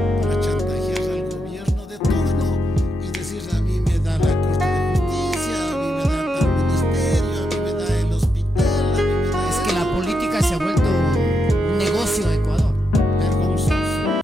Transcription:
0.00 2.01 F#1 medium
0.00 1.99 G#3 medium
0.00 0.25 A#3 medium
0.00 2.01 A#3 medium
0.00 2.02 C#4 medium
0.00 2.03 D#4 medium
0.00 2.04 F#4 medium
0.23 0.61 G#3 medium
0.23 closed hi-hat soft
0.59 1.68 F#3 medium
0.59 closed hi-hat soft
0.96 finger snap medium
0.96 closed hi-hat medium
1.31 closed hi-hat medium
1.68 kick medium
1.68 closed hi-hat soft
2.00 4.17 F3 medium
2.00 2.10 G3 medium
2.05 3.47 F1 loud
2.05 4.19 C4 medium
2.05 4.21 D#4 medium
2.05 kick loud
2.05 closed hi-hat medium
2.09 4.21 G#3 medium
2.09 4.22 G4 medium
2.41 closed hi-hat soft
2.76 kick medium
2.76 closed hi-hat soft
3.14 finger snap loud
3.14 closed hi-hat medium
3.50 3.84 G#1 medium
3.50 closed hi-hat soft
3.86 4.20 G1 medium
3.86 kick medium
3.86 closed hi-hat soft
4.19 6.35 F#3 medium
4.19 6.36 A#3 medium
4.19 kick loud
4.19 closed hi-hat medium
4.24 6.38 F#1 medium
4.24 6.38 C#4 medium
4.24 6.39 D#4 medium
4.29 6.40 G#4 medium
4.60 5.00 F#4 medium
4.60 closed hi-hat soft
4.95 5.37 F4 medium
4.95 kick medium
4.95 closed hi-hat soft
5.32 5.74 D#4 loud
5.32 finger snap loud
5.32 closed hi-hat medium
5.68 closed hi-hat medium
5.73 6.10 C#4 medium
6.05 6.29 D#4 medium
6.05 kick medium
6.05 closed hi-hat medium
6.27 6.47 C#4 medium
6.38 8.19 C3 medium
6.38 8.19 D#3 medium
6.38 8.53 F3 medium
6.38 8.55 G#3 medium
6.38 8.19 G#3 medium
6.38 8.19 D#4 medium
6.38 kick loud
6.38 closed hi-hat medium
6.42 7.83 F1 loud
6.42 8.56 C4 medium
6.42 6.84 C4 medium
6.42 8.57 D#4 medium
6.48 8.59 G4 medium
6.78 closed hi-hat soft
6.83 7.20 A#3 medium
7.13 kick medium
7.13 closed hi-hat soft
7.19 8.25 G#3 medium
7.51 snare loud
7.51 closed hi-hat medium
7.86 8.21 G#1 medium
7.86 closed hi-hat soft
8.23 8.56 G1 medium
8.23 kick medium
8.23 closed hi-hat soft
8.56 10.37 D#3 medium
8.56 10.72 F#3 medium
8.56 10.37 F#3 medium
8.56 10.73 A#3 medium
8.56 10.37 C#4 medium
8.56 10.37 F#4 medium
8.56 kick loud
8.56 closed hi-hat medium
8.60 10.74 F#1 medium
8.60 10.74 C#4 medium
8.60 10.75 D#4 medium
8.66 10.77 G#4 medium
8.96 9.31 G#4 loud
8.96 closed hi-hat soft
9.32 9.71 F#4 medium
9.32 closed hi-hat soft
9.68 10.00 F4 loud
9.68 snare loud
9.68 closed hi-hat medium
10.00 10.07 F4 medium
10.00 closed hi-hat medium
10.06 10.42 D#4 loud
10.41 10.59 F4 medium
10.41 kick medium
10.41 closed hi-hat soft
10.60 10.80 D#4 medium
10.73 12.56 D#3 medium
10.73 12.90 F3 medium
10.73 12.91 G#3 medium
10.73 12.55 G#3 medium
10.73 12.55 C4 medium
10.73 12.55 G#4 medium
10.73 kick loud
10.73 closed hi-hat medium
10.78 12.19 F1 loud
10.78 12.92 C4 medium
10.78 11.17 C4 medium
10.78 12.93 D#4 medium
10.84 10.87 F#4 medium
10.90 12.98 G4 medium
11.14 11.53 A#3 medium
11.14 closed hi-hat soft
11.49 12.60 G#3 medium
11.49 kick medium
11.49 closed hi-hat medium
11.86 snare loud
11.86 closed hi-hat medium
12.22 12.57 G#1 medium
12.22 closed hi-hat medium
12.58 12.92 G1 medium
12.58 kick medium
12.58 closed hi-hat medium
12.93 14.01 F#1 loud
12.93 13.66 D#3 medium
12.93 13.67 F#3 medium
12.93 14.03 G#3 medium
12.93 14.03 A#3 medium
12.93 13.67 C#4 medium
12.93 14.05 C#4 medium
12.93 13.67 F#4 medium
12.93 kick loud
12.93 closed hi-hat medium
12.97 14.06 D#4 medium
12.97 14.06 F#4 medium
13.32 closed hi-hat soft
13.67 14.08 D#4 loud
13.67 kick medium
13.67 closed hi-hat soft
14.03 14.21 E3 medium
14.03 14.21 G3 medium
14.03 14.21 A#3 medium
14.03 14.21 C4 medium
14.03 14.21 D4 medium
14.03 14.21 E4 loud
14.03 14.21 G4 medium
14.09 14.13 D#4 medium
14.15 14.21 E4 medium

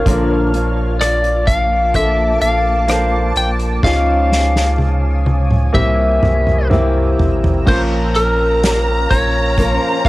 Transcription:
0.00 5.70 F4 medium
0.00 0.96 A#4 medium
0.05 2.37 A#1 loud
0.05 1.43 A#2 medium
0.05 0.53 A#2 medium
0.05 0.53 D3 medium
0.05 1.43 F3 medium
0.05 0.53 F3 medium
0.05 1.84 A#3 medium
0.05 3.80 A#3 medium
0.05 0.53 A#3 medium
0.05 1.85 D4 medium
0.05 0.52 D4 medium
0.05 1.85 A#4 medium
0.05 3.80 A5 medium
0.05 3.80 D6 medium
0.05 kick medium
0.05 closed hi-hat medium
0.54 1.93 F3 soft
0.54 1.94 A#3 soft
0.54 1.94 D4 soft
0.54 closed hi-hat medium
1.01 1.49 D5 medium
1.01 cross-stick medium
1.01 closed hi-hat medium
1.24 closed hi-hat soft
1.47 1.96 F5 medium
1.47 kick medium
1.47 closed hi-hat medium
1.94 2.88 F3 medium
1.94 2.88 A#3 medium
1.94 2.89 D4 medium
1.94 2.89 A4 medium
1.94 2.39 E5 medium
1.94 kick medium
1.94 closed hi-hat medium
2.41 3.32 A#1 loud
2.41 3.32 F5 medium
2.41 closed hi-hat medium
2.88 3.83 F3 medium
2.88 3.78 A#3 medium
2.88 3.84 A#3 medium
2.88 3.79 D4 medium
2.88 3.84 D4 medium
2.88 3.84 A4 medium
2.88 3.79 C5 medium
2.88 cross-stick medium
2.88 closed hi-hat medium
3.36 3.80 A#1 medium
3.36 3.50 G5 medium
3.36 closed hi-hat medium
3.59 closed hi-hat soft
3.83 5.70 C#2 medium
3.83 5.74 C#3 medium
3.83 5.22 C#3 medium
3.83 5.74 F3 medium
3.83 5.22 G#3 medium
3.83 5.64 C#4 medium
3.83 5.75 C#4 medium
3.83 5.65 D#4 medium
3.83 5.75 D#4 medium
3.83 5.65 F4 medium
3.83 5.76 G#4 medium
3.83 5.73 C#5 medium
3.83 5.74 F5 loud
3.83 5.73 G#5 medium
3.83 5.73 D#6 loud
3.83 kick medium
3.83 snare medium
4.32 snare medium
4.56 snare medium
4.78 high tom medium
5.26 high tom medium
5.51 mid tom medium
5.73 6.19 C2 loud
5.73 7.15 C3 medium
5.73 7.15 G3 medium
5.73 6.70 G3 medium
5.73 6.65 A#3 medium
5.73 6.71 A#3 medium
5.73 6.66 C4 medium
5.73 6.66 E4 medium
5.73 6.71 E4 medium
5.73 7.65 C5 medium
5.73 6.67 E5 medium
5.73 7.66 G5 medium
5.73 7.65 A#5 medium
5.73 7.65 E6 medium
5.73 kick medium
5.73 mid tom medium
5.77 6.72 G4 medium
6.22 7.15 C2 loud
6.22 mid tom medium
6.47 mid tom medium
6.70 7.68 G3 medium
6.70 7.62 A#3 medium
6.70 7.68 A#3 medium
6.70 7.62 C4 medium
6.70 7.63 E4 medium
6.70 7.68 E4 medium
6.70 7.69 G4 medium
6.70 mid tom medium
7.19 7.64 A1 medium
7.19 floor tom medium
7.44 floor tom medium
7.65 9.06 A#1 medium
7.65 9.06 A#2 medium
7.65 8.63 A#2 medium
7.65 9.06 F3 medium
7.65 8.63 F3 medium
7.65 9.48 A#3 medium
7.65 8.62 A#3 medium
7.65 9.48 C#4 medium
7.65 10.09 C#4 medium
7.65 8.63 C#4 medium
7.65 9.48 F4 medium
7.65 8.63 F4 medium
7.65 10.09 A#4 medium
7.65 8.64 A#4 medium
7.65 7.81 C5 medium
7.65 10.09 F5 medium
7.65 10.09 A#5 loud
7.65 9.57 A#5 loud
7.65 kick loud
7.65 crash medium
8.15 9.14 A#4 medium
8.15 closed hi-hat medium
8.63 9.11 A#3 medium
8.63 9.11 C#4 soft
8.63 9.10 F4 medium
8.63 9.09 A#4 medium
8.63 snare loud
8.63 closed hi-hat medium
9.10 9.78 A#1 medium
9.10 9.58 A#3 soft
9.10 9.58 C#4 soft
9.10 9.59 F4 soft
9.10 9.58 A#4 soft
9.10 9.76 C#5 medium
9.10 kick medium
9.10 closed hi-hat medium
9.57 10.09 F3 medium
9.57 10.09 A#3 medium
9.57 10.09 C#4 medium
9.57 10.09 F4 medium
9.57 10.09 A#4 medium
9.57 10.09 C6 medium
9.57 kick medium
9.57 closed hi-hat medium
9.76 10.05 C5 medium
10.04 10.09 A1 loud
10.04 10.09 A#3 medium
10.04 10.09 C#4 medium
10.04 kick medium
10.04 closed hi-hat medium

